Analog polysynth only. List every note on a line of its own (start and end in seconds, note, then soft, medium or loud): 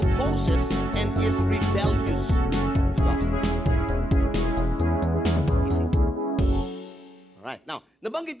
0.02 0.31 C#4 medium
0.02 0.31 F#4 medium
0.02 0.31 A4 loud
0.48 0.62 C#4 medium
0.48 0.62 F#4 medium
0.48 0.62 A4 loud
0.71 1.00 C#4 medium
0.71 1.00 F#4 medium
0.71 1.00 A4 loud
1.16 1.38 C#4 medium
1.16 1.38 F#4 medium
1.16 1.38 A4 loud
1.50 1.72 C#4 medium
1.50 1.72 F#4 medium
1.50 1.72 A4 loud
1.84 2.13 C#4 medium
1.84 2.13 F#4 medium
1.84 2.13 A4 loud
2.30 2.44 C#4 medium
2.30 2.44 F#4 medium
2.30 2.44 A4 loud
2.52 2.81 C#4 medium
2.52 2.81 F#4 medium
2.52 2.81 A4 loud
2.98 3.20 C#4 medium
2.98 3.20 E4 medium
2.98 3.20 G#4 loud
3.32 3.54 C#4 medium
3.32 3.54 E4 medium
3.32 3.54 G#4 loud
3.66 3.95 C#4 medium
3.66 3.95 E4 medium
3.66 3.95 G#4 loud
4.11 4.26 C#4 medium
4.11 4.26 E4 medium
4.11 4.26 G#4 loud
4.34 4.63 C#4 medium
4.34 4.63 E4 medium
4.34 4.63 G#4 loud
4.80 5.01 C#4 medium
4.80 5.01 E4 medium
4.80 5.01 G#4 loud
5.14 5.35 C#4 medium
5.14 5.35 E4 medium
5.14 5.35 G#4 loud
5.48 5.77 C#4 loud
5.48 5.77 E4 medium
5.48 5.77 G#4 loud
5.93 6.08 C#4 medium
5.93 6.08 E4 medium
5.93 6.08 G#4 loud
6.16 6.38 C#4 medium
6.16 6.39 E4 medium
6.16 6.39 G#4 loud
6.39 6.60 C#4 medium
6.39 6.60 F#4 medium
6.39 6.60 A4 loud